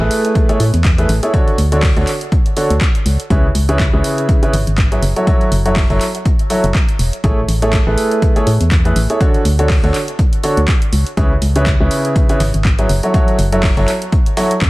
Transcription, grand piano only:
0.00 0.46 A3 medium
0.00 0.46 E4 medium
0.00 0.46 G#4 medium
0.00 0.46 A4 medium
0.00 0.46 B4 medium
0.49 0.61 A3 medium
0.49 0.61 E4 medium
0.49 0.61 G#4 medium
0.49 0.61 A4 medium
0.49 0.61 C#5 medium
0.98 1.10 A3 medium
0.98 1.10 E4 medium
0.98 1.10 G#4 medium
0.98 1.10 A4 medium
0.98 1.10 B4 medium
1.23 1.32 E4 medium
1.23 1.32 G#4 medium
1.23 1.32 A4 medium
1.23 1.32 C#5 medium
1.34 1.55 D3 medium
1.34 1.55 D4 medium
1.34 1.55 F#4 medium
1.34 1.55 A4 medium
1.34 1.55 C#5 loud
1.72 1.84 D3 medium
1.72 1.84 D4 medium
1.72 1.84 F#4 medium
1.72 1.84 A4 medium
1.72 1.84 C#5 medium
1.97 2.08 D3 medium
1.97 2.08 D4 medium
1.97 2.08 F#4 medium
1.97 2.08 A4 medium
1.97 2.08 C#5 medium
2.57 2.71 D3 medium
2.57 2.71 D4 medium
2.57 2.71 F#4 medium
2.57 2.71 A4 medium
2.57 2.71 C#5 medium
3.30 3.45 C#3 medium
3.30 3.45 E4 medium
3.30 3.45 G#4 medium
3.30 3.45 B4 medium
3.30 3.45 C#5 loud
3.69 3.81 C#3 medium
3.69 3.81 E4 medium
3.69 3.81 G#4 medium
3.69 3.81 B4 medium
3.69 3.81 C#5 medium
3.93 4.39 C#3 medium
3.93 4.39 E4 medium
3.93 4.39 G#4 medium
3.93 4.39 B4 medium
3.93 4.39 C#5 medium
4.43 4.54 C#3 medium
4.43 4.54 E4 medium
4.43 4.54 G#4 medium
4.43 4.54 B4 medium
4.43 4.54 C#5 medium
4.92 5.01 F#3 medium
4.92 5.01 E4 medium
4.92 5.01 G#4 medium
4.92 5.01 B4 medium
4.92 5.01 C#5 medium
5.16 5.26 F#3 medium
5.16 5.26 E4 medium
5.16 5.26 F#4 medium
5.16 5.26 A4 medium
5.16 5.26 C#5 medium
5.27 5.49 F#3 medium
5.27 5.49 E4 medium
5.27 5.49 F#4 medium
5.27 5.49 A4 medium
5.27 5.49 C#5 loud
5.66 5.77 F#3 medium
5.66 5.77 E4 medium
5.66 5.77 F#4 medium
5.66 5.77 A4 medium
5.66 5.77 C#5 medium
5.90 6.02 F#3 medium
5.90 6.02 E4 medium
5.90 6.02 F#4 medium
5.90 6.02 A4 medium
5.90 6.02 C#5 medium
6.50 6.65 F#3 medium
6.50 6.65 E4 medium
6.50 6.65 F#4 medium
6.50 6.65 A4 medium
6.50 6.65 C#5 medium
7.24 7.38 A3 medium
7.24 7.38 E4 medium
7.24 7.38 G#4 medium
7.24 7.38 A4 medium
7.24 7.38 C#5 medium
7.62 7.74 A3 medium
7.62 7.74 E4 medium
7.62 7.74 G#4 medium
7.62 7.74 A4 medium
7.62 7.74 C#5 medium
7.87 8.33 A3 medium
7.87 8.33 E4 medium
7.87 8.33 G#4 medium
7.87 8.33 A4 medium
7.87 8.33 B4 medium
8.36 8.48 A3 medium
8.36 8.48 E4 medium
8.36 8.48 G#4 medium
8.36 8.48 A4 medium
8.36 8.48 C#5 medium
8.85 8.97 A3 medium
8.85 8.97 E4 medium
8.85 8.97 G#4 medium
8.85 8.97 A4 medium
8.85 8.97 B4 medium
9.10 9.19 E4 medium
9.10 9.19 G#4 medium
9.10 9.19 A4 medium
9.10 9.19 C#5 medium
9.21 9.42 D3 medium
9.21 9.42 D4 medium
9.21 9.42 F#4 medium
9.21 9.42 A4 medium
9.21 9.42 C#5 loud
9.59 9.71 D3 medium
9.59 9.71 D4 medium
9.59 9.71 F#4 medium
9.59 9.71 A4 medium
9.59 9.71 C#5 medium
9.84 9.95 D3 medium
9.84 9.95 D4 medium
9.84 9.95 F#4 medium
9.84 9.95 A4 medium
9.84 9.95 C#5 medium
10.44 10.58 D3 medium
10.44 10.58 D4 medium
10.44 10.58 F#4 medium
10.44 10.58 A4 medium
10.44 10.58 C#5 loud
11.17 11.32 C#3 medium
11.17 11.32 E4 medium
11.17 11.32 G#4 medium
11.17 11.32 B4 medium
11.17 11.32 C#5 loud
11.56 11.67 C#3 medium
11.56 11.67 E4 medium
11.56 11.67 G#4 medium
11.56 11.67 B4 medium
11.56 11.67 C#5 loud
11.80 12.26 C#3 medium
11.80 12.26 E4 medium
11.80 12.26 G#4 medium
11.80 12.26 B4 medium
11.80 12.26 C#5 medium
12.30 12.41 C#3 medium
12.30 12.41 E4 medium
12.30 12.41 G#4 medium
12.30 12.41 B4 medium
12.30 12.41 C#5 medium
12.79 12.88 F#3 medium
12.79 12.88 E4 medium
12.79 12.88 G#4 medium
12.79 12.88 B4 medium
12.79 12.88 C#5 medium
13.03 13.12 F#3 medium
13.03 13.12 E4 medium
13.03 13.12 F#4 medium
13.03 13.12 A4 medium
13.03 13.12 C#5 medium
13.14 13.36 F#3 medium
13.14 13.36 E4 medium
13.14 13.36 F#4 medium
13.14 13.36 A4 medium
13.14 13.36 C#5 loud
13.52 13.64 F#3 medium
13.52 13.64 E4 medium
13.52 13.64 F#4 medium
13.52 13.64 A4 medium
13.52 13.64 C#5 medium
13.77 13.89 F#3 medium
13.77 13.89 E4 medium
13.77 13.89 F#4 medium
13.77 13.89 A4 medium
13.77 13.89 C#5 loud
14.37 14.52 F#3 medium
14.37 14.52 E4 medium
14.37 14.52 F#4 medium
14.37 14.52 A4 medium
14.37 14.52 C#5 loud

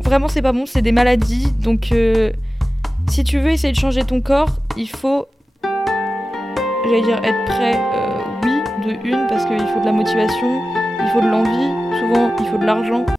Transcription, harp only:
0.00 0.25 F4 medium
5.63 7.49 G4 medium
5.87 6.39 A4 medium
6.33 7.03 A#4 medium
6.56 7.73 C5 medium
7.03 7.33 A#4 medium
7.27 8.25 A4 medium
7.49 9.12 G4 medium
7.73 9.71 C5 medium
8.19 8.48 A#4 medium
8.42 10.05 A4 loud
9.12 9.58 G4 medium
9.35 11.21 F4 medium
9.59 10.98 G4 medium
10.06 10.35 A4 medium
10.29 10.81 A#4 loud
10.75 11.51 A4 medium
10.99 12.14 G4 medium
11.22 12.61 F4 loud
11.45 11.97 A#4 medium
11.91 13.16 A4 medium
12.15 13.07 G4 medium
12.61 13.16 F4 medium
13.08 13.16 G4 medium

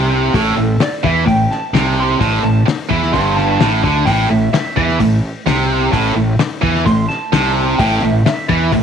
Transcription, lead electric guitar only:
0.35 0.79 A4 loud
0.82 1.04 D5 medium
1.04 1.26 E5 medium
1.27 1.50 G5 medium
1.51 1.96 A5 medium
2.00 2.43 C6 medium
2.43 2.66 A5 medium
3.13 3.36 C6 loud
3.36 4.05 A5 medium
4.05 4.29 G5 medium
4.31 4.52 E5 medium
4.53 4.76 E5 medium
4.77 5.00 E5 loud
6.86 7.08 C6 medium
7.09 7.77 A5 medium
7.78 8.01 G5 medium
8.02 8.24 E5 medium
8.26 8.48 E5 medium
8.49 8.72 E5 medium

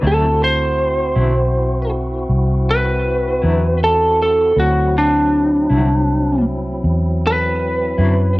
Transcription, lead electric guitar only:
0.07 0.41 A4 medium
0.44 1.90 C5 medium
2.71 3.79 B4 medium
3.84 4.19 A4 medium
4.22 4.58 A4 medium
4.60 4.95 F#4 medium
4.98 6.44 D4 medium
7.27 8.35 B4 medium

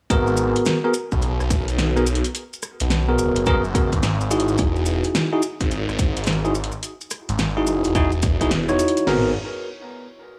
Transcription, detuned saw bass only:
0.10 0.53 G#1 loud
1.12 1.37 B1 loud
1.40 1.65 B1 loud
1.68 2.21 B1 loud
2.81 3.34 B1 loud
3.36 3.90 F#1 loud
3.93 4.18 G#1 medium
4.20 4.57 G#1 loud
4.59 5.02 E1 loud
5.60 5.86 G#1 loud
5.88 6.14 G#1 loud
6.17 6.70 G#1 loud
7.29 7.82 G#1 loud
7.84 8.21 E1 loud
8.23 8.78 E1 loud
9.07 9.33 G#1 loud

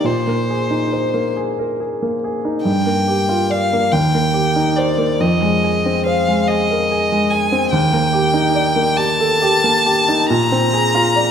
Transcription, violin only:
0.05 1.36 C5 soft
2.65 3.52 G5 medium
3.51 3.94 F5 soft
3.92 4.78 G5 medium
4.76 5.22 D5 soft
5.21 6.05 D#5 soft
6.06 6.50 F5 medium
6.48 7.32 D#5 medium
7.30 7.70 G#5 soft
7.71 8.98 G5 medium
8.96 10.29 A5 medium
10.29 11.30 A#5 medium

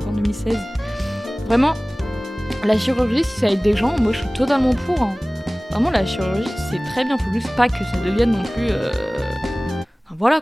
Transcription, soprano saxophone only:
0.54 0.76 F5 loud
0.79 1.23 D5 loud
1.27 1.37 D#5 medium
1.52 2.03 D5 medium
2.01 3.49 C5 medium
3.51 3.77 D#5 medium
3.75 4.27 F5 medium
4.25 4.49 G5 medium
4.50 4.77 D#5 medium
4.76 5.19 C5 medium
5.17 5.27 D5 medium
5.26 5.92 D#5 medium
5.90 5.99 E5 medium
5.98 6.47 F5 loud
6.48 6.73 F5 medium
6.72 7.46 A5 loud
7.47 7.58 D5 medium
7.73 8.24 F5 loud
8.23 8.49 G5 medium
8.48 8.89 D#5 loud
8.90 8.98 A5 medium
8.97 9.20 A#5 loud
9.22 9.72 A5 loud
9.71 9.85 G5 medium

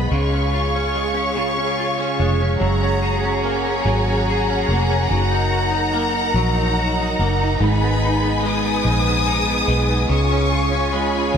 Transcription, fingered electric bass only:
0.11 2.15 C#2 loud
2.19 2.58 F1 medium
2.61 3.81 F#1 medium
3.85 4.64 G#1 medium
4.69 5.07 F1 loud
5.11 6.31 F#1 medium
6.34 7.13 A#1 medium
7.19 7.58 F#1 medium
7.60 8.81 G#1 loud
8.85 9.64 A#1 medium
9.68 10.07 B1 medium
10.10 11.31 C#2 loud
11.34 11.38 D#2 medium

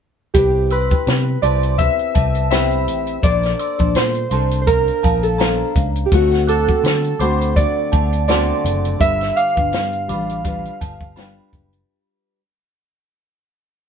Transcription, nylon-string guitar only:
0.34 0.90 C4 medium
0.34 0.90 E4 medium
0.34 0.90 G4 medium
0.34 0.89 B4 medium
0.90 1.41 E4 soft
0.90 1.42 G4 soft
0.90 1.42 B4 medium
1.41 1.77 C4 medium
1.41 1.78 E4 medium
1.41 1.78 G4 medium
1.41 1.79 B4 medium
1.78 2.50 C4 soft
1.78 2.50 E4 medium
1.78 2.50 G4 medium
1.78 2.50 B4 medium
2.50 3.22 C4 medium
2.50 3.22 E4 medium
2.50 3.23 G4 medium
2.50 3.23 B4 medium
3.22 3.78 A#3 medium
3.22 3.79 D4 medium
3.22 3.78 A4 medium
3.22 3.77 C5 medium
3.78 4.30 D4 soft
3.78 4.32 A4 soft
3.78 4.31 C5 medium
4.31 4.66 A#3 medium
4.31 4.67 D4 medium
4.31 4.68 A4 medium
4.31 4.68 C5 medium
4.68 5.38 A#3 medium
4.68 5.40 D4 medium
4.68 5.41 C5 medium
5.39 6.12 A#3 medium
5.39 6.12 D4 medium
5.39 6.15 C5 medium
6.12 6.68 D3 medium
6.12 6.68 A3 medium
6.12 6.68 C4 medium
6.12 6.67 F#4 medium
6.68 7.20 A3 soft
6.68 7.20 C4 soft
6.68 7.20 F#4 medium
7.19 7.55 D3 medium
7.19 7.55 A3 medium
7.19 7.56 C4 medium
7.19 7.57 F#4 medium
7.56 8.27 D3 medium
7.56 8.27 A3 medium
7.56 8.28 C4 medium
7.56 8.28 F#4 medium
8.28 11.78 D3 medium
8.28 8.99 A3 medium
8.28 8.99 C4 medium
8.28 9.00 F#4 medium
8.99 9.56 G3 medium
8.99 9.56 D4 medium
8.99 9.55 F4 medium
8.99 9.54 B4 medium
9.56 10.08 D4 soft
9.56 10.08 F4 soft
9.56 10.08 B4 medium
10.08 10.42 G3 medium
10.08 10.43 D4 medium
10.08 10.44 F4 medium
10.08 10.45 B4 medium
10.44 11.15 G3 medium
10.44 11.16 D4 medium
10.44 11.17 F4 medium
10.44 11.17 B4 medium
11.16 12.39 G3 medium
11.16 12.39 D4 medium
11.16 12.39 F4 loud
11.16 12.39 B4 loud

